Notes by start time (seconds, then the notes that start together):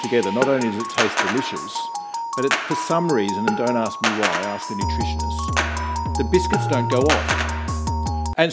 Already playing: downlifter
0.04 G#5, closed hi-hat
0.23 A#5, closed hi-hat
0.42 G#5, cross-stick, closed hi-hat
0.61 A#5, closed hi-hat
0.80 C#6, closed hi-hat
0.85 closed hi-hat
0.90 closed hi-hat
0.94 closed hi-hat
0.99 clap, closed hi-hat
1.18 B5, clap, closed hi-hat
1.28 clap
1.37 A#5, closed hi-hat
1.56 C#6, open hi-hat
1.75 A#5, closed hi-hat
1.94 G#5, closed hi-hat
2.14 A#5, closed hi-hat
2.33 C#6, closed hi-hat
2.38 closed hi-hat
2.42 closed hi-hat
2.47 closed hi-hat
2.52 clap, closed hi-hat
2.71 B5, closed hi-hat
2.90 A#5, closed hi-hat
3.09 G#5, closed hi-hat
3.28 A#5, closed hi-hat
3.48 G#5, cross-stick, closed hi-hat
3.67 A#5, closed hi-hat
3.86 C#6, closed hi-hat
4.05 clap, closed hi-hat
4.24 B5, clap, closed hi-hat
4.34 clap
4.43 A#5, closed hi-hat
4.62 B5, open hi-hat
4.81 D#2 A#5, closed hi-hat
5.00 D#2 G#5, closed hi-hat
5.19 A#5, closed hi-hat
5.39 C#6, closed hi-hat
5.43 closed hi-hat
5.48 D#2, closed hi-hat
5.53 closed hi-hat
5.58 clap, closed hi-hat
5.77 B5, closed hi-hat
5.96 A#5, closed hi-hat
6.05 D#2
6.15 G#5, closed hi-hat
6.34 A#5, closed hi-hat
6.53 A#2 G#5, cross-stick, closed hi-hat
6.72 A#5, closed hi-hat
6.92 C#6, closed hi-hat
6.96 closed hi-hat
7.01 D#2, closed hi-hat
7.06 closed hi-hat
7.11 clap, closed hi-hat
7.30 D#2 B5, clap, closed hi-hat
7.39 clap
7.49 A#5, closed hi-hat
7.68 D#2 C#6, open hi-hat
7.87 D#2 A#5, closed hi-hat
8.06 D#2 G#5, closed hi-hat
8.26 A#5, closed hi-hat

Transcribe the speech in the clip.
together, not only does it taste delicious, but it, for some reason, and don't ask me why, ask a nutritionist, the biscuits don't go off. And